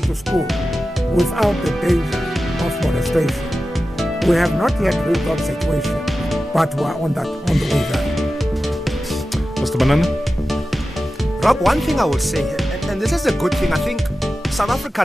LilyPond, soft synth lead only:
\new Staff \with { instrumentName = "Soft synth lead" } { \time 4/4 \key d \major \tempo 4 = 129 r8 fis''8 e''4 b'4 cis''8 b'8 | r8 fis''8 e''4 b'4 cis''8 b'8 | r8 e''4. d''4 a'8 d''8~ | d''2.~ d''8 r8 |
r8 e''8 d''4 a'4 b'8 a'8 | a'4 d''4 r2 | a'8. cis''16 b'4 a'8 cis''4 r8 | d''8 d''4. r2 | }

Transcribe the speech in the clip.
to school without the danger of molestation. We have not yet reached that situation, but we're on that on the way there. Mr. Manana? Rob, one thing I will say, and, and, and this is a good thing, I think South Africa